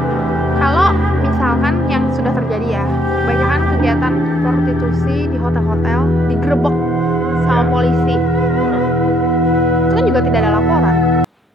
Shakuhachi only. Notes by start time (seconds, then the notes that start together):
0.06 G4
2.86 G4
3.79 A4
5.68 B4
6.63 C5
7.56 B4
9.42 B4
10.36 G#4
10.51 A4